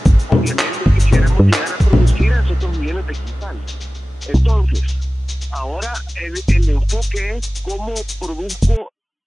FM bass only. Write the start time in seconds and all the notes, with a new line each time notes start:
0.06 G1
0.86 G1
1.39 G2
1.93 A#1
2.20 C2
4.34 C2
6.48 G1
8.63 F1